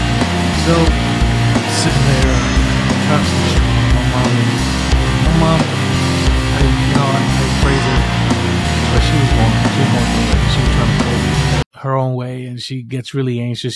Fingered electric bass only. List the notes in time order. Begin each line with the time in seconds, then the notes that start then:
Already playing: A#1
0.20 F2
0.54 D#2
0.87 A#1
1.21 A#1
1.55 G#2
1.89 A#1
2.23 C2
2.56 C2
2.90 G2
3.22 F2
3.57 C2
3.90 C2
4.25 A#2
4.59 C2
4.92 C2
5.25 C2
5.59 G2
5.93 F2
6.27 C2
6.61 C2
6.95 A#2
7.28 C2
7.62 A#1
7.97 A#1
8.29 F2
8.63 D#2
8.97 A#1
9.31 A#1
9.65 G#2
9.98 A#1
10.32 G1
10.66 G1
11.01 D2
11.34 C2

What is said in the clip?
So I'm sitting there, um, trying to stay strong. My mom is, my mom, I, you know, I, I praise her, but she was going, she was going through it and she was trying to cope her own way and she gets really anxious.